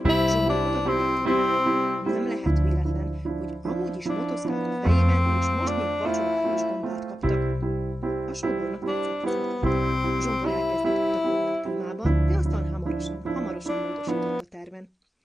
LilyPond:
<<
  \new Staff \with { instrumentName = "Tenor saxophone" } { \time 6/8 \key c \major \tempo 4. = 50 e'8 d'8 c'8 c'4 r8 | r2 d'8 b8 | c'4 d'8 e'4 r8 | r2 d'8 b8 |
c'4 e'8 e'4 r8 | r2 d'8 b8 | }
  \new Staff \with { instrumentName = "Grand piano" } { \time 6/8 \key c \major <g c' e'>8 <g c' e'>8 <g c' e'>8 <g c' e'>8 <g c' e'>8 <g c' e'>8 | <f d' e'>8 <f d' e'>8 <f d' e'>8 <f d' e'>8 <f d' e'>8 <f d' e'>8 | <a c' f'>8 <a c' f'>8 <a c' f'>8 <a c' f'>8 <a c' f'>8 <a c' f'>8 | <g c' e'>8 <g c' e'>8 <g c' e'>8 <g c' e'>8 <g c' e'>8 <g c' e'>8 |
<g c' e'>8 <g c' e'>8 <g c' e'>8 <g c' e'>8 <g c' e'>8 <g c' e'>8 | <f d' e'>8 <f d' e'>8 <f d' e'>8 <f d' e'>8 <d' e'>8 <f d' e'>8 | }
  \new Staff \with { instrumentName = "Steel-string acoustic guitar" } { \time 6/8 \key c \major <c e g c' e' c''>4 <g c' e' c''>8 <c e g c' e' c''>4 <g c' e' c''>8 | r2. | r2. | r2. |
r2. | r2. | }
  \new Staff \with { instrumentName = "Fingered electric bass" } { \clef bass \time 6/8 \key c \major c,2. | d,2. | f,2. | c,2. |
c,2. | d,2. | }
>>